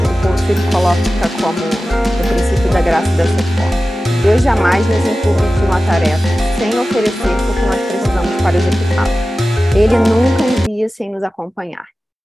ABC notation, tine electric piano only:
X:1
M:4/4
L:1/16
Q:"Swing 16ths" 1/4=90
K:Fm
V:1 name="Tine electric piano"
[A,CFg]8 z3 [B,CBf]4- [B,CBf] | [A,CFg]8 z3 [CDFB]4- [CDFB] | [A,CFg]8 z3 [B,CBf]4- [B,CBf] | [A,CFg]8 z3 [CDFB]4- [CDFB] |]